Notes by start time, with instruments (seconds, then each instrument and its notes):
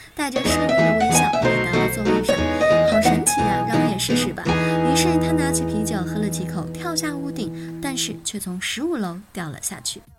0.36 steel-string acoustic guitar C#5
0.45 upright bass E2, steel-string acoustic guitar E3 G#3 B3 D#4 G#4
0.50 steel-string acoustic guitar D#5
0.69 steel-string acoustic guitar E5
0.77 steel-string acoustic guitar E3 G#3 B3 D#4 G#4
1.00 steel-string acoustic guitar F#5
1.09 steel-string acoustic guitar E3 G#3 B3 D#4 G#4
1.15 steel-string acoustic guitar G#5
1.33 steel-string acoustic guitar E5
1.41 upright bass B1, steel-string acoustic guitar B2 D#3 F#3 A3 B3 D#4 F#4 A4 C5
1.73 steel-string acoustic guitar B2 D#3 F#3 A3 B3 D#4 F#4 A4
2.06 steel-string acoustic guitar B2 D#3 F#3 A3 B3 D#4 F#4 A4
2.29 steel-string acoustic guitar C#5
2.36 upright bass E2, steel-string acoustic guitar E3 G#3 B3
2.41 steel-string acoustic guitar D#4 G#4
2.61 steel-string acoustic guitar D#5
2.71 steel-string acoustic guitar E3 G#3 B3 D#4 G#4
2.88 steel-string acoustic guitar D#5
2.92 steel-string acoustic guitar E5
3.05 steel-string acoustic guitar E3 G#3 B3 D#4 G#4 F#5
3.27 steel-string acoustic guitar G#5
3.38 upright bass B1, steel-string acoustic guitar E3 G#3 B3 D#4 G#4
3.73 steel-string acoustic guitar E3 G#3 B3 D#4 G#4
4.09 steel-string acoustic guitar E3 G#3 B3 D#4 G#4
4.45 upright bass E2, steel-string acoustic guitar E3 G#3 B3 D#4 G#4 G#5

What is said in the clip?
带着胜利的微笑回到了座位上。好神奇呀！让我也试试吧。于是他拿起啤酒喝了几口，跳下屋顶，但是却从十五楼掉了下去。